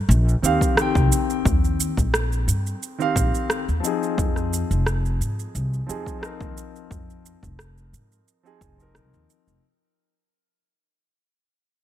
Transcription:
0.09 A#1, shaker
0.29 shaker
0.42 D#2 D#3 C4 G4 F5, shaker
0.61 kick, shaker
0.75 D#3 C4, cross-stick, shaker
0.79 G4 G5
0.95 C2, kick, shaker
1.12 shaker
1.30 shaker
1.45 D#2, kick, shaker
1.65 shaker
1.80 shaker
1.97 A#1, kick, shaker
2.14 cross-stick, shaker
2.32 shaker
2.48 G2, shaker
2.67 shaker
2.83 shaker
2.98 D#3 C4 G4 F5, shaker
3.16 A#1, kick, shaker
3.35 shaker
3.50 cross-stick, shaker
3.68 D#2, shaker
3.80 F3 C4
3.84 D#4 G#4, shaker
4.03 shaker
4.18 F2, kick, shaker
4.36 cross-stick, shaker
4.53 shaker
4.71 F1, shaker
4.87 cross-stick, shaker
5.06 shaker
5.21 G#2, shaker
5.39 shaker
5.55 C2, shaker
5.74 shaker
5.87 F2 F3 C4 D#4 G#4, shaker
6.06 kick, shaker
6.19 F3 C4, cross-stick
6.23 D#4 A#4, shaker
6.41 D#2, kick, shaker
6.57 shaker
6.76 shaker
6.91 F2, kick, shaker
7.10 shaker
7.26 shaker
7.43 F1, kick, shaker
7.59 cross-stick, shaker
7.78 shaker
7.93 G#2, shaker
8.12 shaker
8.28 shaker
8.43 F3 C4 D#4 G#4, shaker
8.61 F1, kick, shaker
8.76 F3 C4, shaker
8.80 D#4 A#4
8.95 C2, cross-stick, shaker
9.14 D#2, shaker
9.30 shaker
9.47 F1, shaker

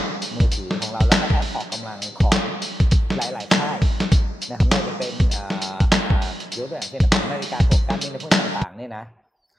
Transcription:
0.22 open hi-hat, tambourine
0.40 kick, closed hi-hat
0.52 closed hi-hat, tambourine
0.71 snare
0.82 closed hi-hat, tambourine
1.00 kick, closed hi-hat
1.12 snare, clap, closed hi-hat, tambourine
1.30 kick
1.42 open hi-hat
1.60 closed hi-hat
1.72 closed hi-hat, tambourine
2.02 closed hi-hat, tambourine
2.20 kick, closed hi-hat
2.32 snare, clap, closed hi-hat, tambourine
2.62 open hi-hat, tambourine
2.80 kick, closed hi-hat
2.91 kick, closed hi-hat, tambourine
3.10 snare
3.21 closed hi-hat, tambourine
3.40 closed hi-hat
3.51 snare, clap, closed hi-hat, tambourine
3.82 kick, open hi-hat
4.00 snare, closed hi-hat
4.12 kick, closed hi-hat, tambourine
4.42 closed hi-hat, tambourine
4.60 kick, closed hi-hat
4.71 snare, clap, closed hi-hat, tambourine
5.02 open hi-hat, tambourine
5.20 kick, closed hi-hat
5.31 closed hi-hat, tambourine
5.50 snare
5.62 closed hi-hat, tambourine
5.80 kick, closed hi-hat
5.92 snare, clap, closed hi-hat, tambourine
6.10 kick
6.22 open hi-hat
6.40 closed hi-hat
6.52 closed hi-hat, tambourine
6.82 closed hi-hat, tambourine
7.00 kick, closed hi-hat
7.12 snare, clap, closed hi-hat, tambourine
7.42 open hi-hat, tambourine
7.60 kick, closed hi-hat
7.71 kick, closed hi-hat, tambourine
7.90 snare
8.01 closed hi-hat, tambourine
8.20 closed hi-hat
8.32 snare, clap, closed hi-hat, tambourine
8.62 kick, open hi-hat

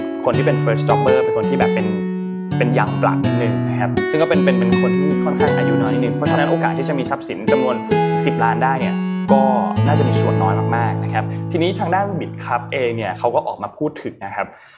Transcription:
Already playing: C#4 E4 F#4
0.33 D3 F#4
0.89 G#4
1.06 A4, muted nylon-string guitar stroke
1.43 F#3
1.61 A4
1.79 F#4
2.51 D3
2.87 C#3
3.24 B2 E4
3.97 F#4, muted nylon-string guitar stroke
4.34 F#3
4.72 F#4
5.10 B3
5.40 A4
5.47 C#3 B4
5.86 D3
6.25 E3 E4
7.05 muted nylon-string guitar stroke
7.47 A3 A4
7.91 E3 G#4
8.81 F#3
9.28 G#3
9.76 A2
9.86 E3
9.96 C#4
10.06 E4
10.15 A4

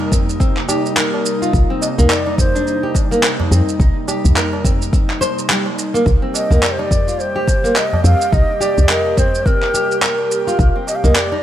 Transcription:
Already playing: C3 G3 A#3 D#4 A#4
0.00 tabla na, tabla tin
0.12 C4, kick, tabla ge, shaker
0.29 tabla tin, shaker
0.40 C4, kick, shaker
0.57 clap
0.69 G4, tabla na, shaker
0.86 shaker
0.97 A#4, clap, shaker
1.14 tabla na
1.26 shaker
1.42 F4, shaker
1.53 C2, kick, shaker
1.70 C4
1.81 D#5, tabla na, shaker
1.98 C2 A#3, tabla ge, shaker
2.10 D5, clap, shaker
2.26 D#4, tabla na, tabla tin
2.38 C5, kick, tabla ge, shaker
2.54 D4, tabla tin, shaker
2.67 shaker
2.83 G4
2.95 kick, tabla na, tabla tin, shaker
3.11 A#3, shaker
3.23 clap, shaker
3.40 tabla na, tabla ge
3.51 F2 C4, shaker
3.68 tabla tin, shaker
3.80 C2 D#4, kick, shaker
4.08 G4, tabla na, tabla tin, shaker
4.24 C2, tabla ge, shaker
4.36 A#4, clap, shaker
4.52 tabla na, tabla tin
4.64 C4, kick, tabla ge, shaker
4.81 tabla na, tabla tin, shaker
4.93 C4, kick, shaker
5.10 clap
5.21 C5, tabla na, shaker
5.39 shaker
5.49 G3, clap, shaker
5.66 tabla na
5.79 shaker
5.94 A#3, shaker
6.06 C2 G4, kick, shaker
6.22 C4
6.34 D#5, tabla na, shaker
6.50 C2 A#3, tabla ge, shaker
6.63 D5, clap, shaker
6.71 C5
6.79 D#4 D5, tabla na, tabla tin
6.91 kick, tabla ge, shaker
7.07 F4, tabla tin, shaker
7.20 C5, shaker
7.36 G4
7.48 kick, tabla na, tabla tin, shaker
7.64 A#3, shaker
7.76 D#5, clap, shaker
7.93 tabla na, tabla ge
8.04 F2 C4 F5, shaker
8.21 shaker
8.32 C2 D#4 D#5, kick, shaker
8.61 G4 D5, tabla na, shaker
8.78 C2, tabla ge, shaker
8.89 A#4 D#5, clap, shaker
9.06 tabla na, tabla tin
9.17 C4 C5, kick, tabla ge, shaker
9.34 tabla tin, shaker
9.46 C4 A#4, kick, shaker
9.62 clap
9.74 G4, tabla na, shaker
9.92 shaker
10.02 A#4, clap, shaker
10.19 tabla na
10.31 shaker
10.47 F4, shaker
10.59 C2, kick, shaker
10.76 C4
10.87 D#5, tabla na, shaker
10.96 F5
11.04 C2 A#3 D#5, tabla ge, shaker
11.15 D5, clap, shaker
11.32 D#4, tabla na, tabla tin

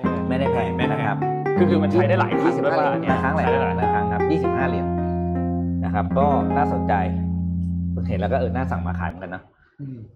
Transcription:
0.04 F2 G#3 C4 D#4 C5
0.46 A#4
0.81 D3 A3 C4 A4
1.22 F#4
1.46 G4
1.56 G2 G3 A#3 F4
1.94 A2
2.17 A#2
2.31 C3 E3 A#3 C#4 G4
2.69 C#3
2.93 E3
3.07 F2 G#3 C4 D#4 C5
3.47 A#4
3.82 G#4
4.20 G4
4.44 F4
4.60 F2 D#4
4.98 D#4
5.35 C4
6.11 F2
6.21 G#3
6.31 C4
6.41 D#4
6.50 G#4

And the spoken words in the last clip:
ไม่ได้แพงไม่ไม่แพงนะครับคือคือมันใช้ได้หลายครั้งยี่สิบด้วยห้าเหรีป่ะยญเนี่ยหลายครั้งหลายใช้คได้รั้งหลายหลายครั้งครั้งครับยี่สิบห้าเหรียญนะครับ ก็น่าสนใจเห็นแล้วก็เออน่าสั่งมาขายเหมือนกันนะ